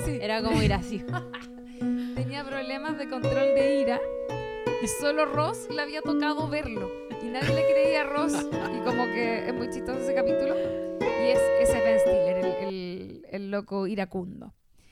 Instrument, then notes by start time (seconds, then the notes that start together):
steel-string acoustic guitar
Already playing: B4
0.04 B2
0.39 B3
1.08 B2
1.81 B3
2.16 B2
2.52 D#5
2.88 D#4
3.22 B2 C#5
3.59 B4
4.29 B2 A4
4.66 B4
4.99 A4
5.34 B2
5.70 B4
6.05 D4
6.39 B2
6.76 B4
7.12 A4
7.46 B2 C#5
7.84 B4
8.17 D4
8.51 F#2 F#3 E4 A4
8.91 A#4
9.23 E4
9.57 F#2
9.93 C#5
10.29 E4
10.64 F#2
11.01 A#4 C#5
11.35 A#4 C#5
11.69 F#2 A#4 C#5
12.06 F#4 A4
12.42 F#4 A4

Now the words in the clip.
Sí. Era como ir así. tenía problemas de control de ira y solo Ross le había tocado verlo y nadie le creía a Ross y como que es muy chistoso ese capítulo y es ese Ben Stiller, el, el- loco iracundo.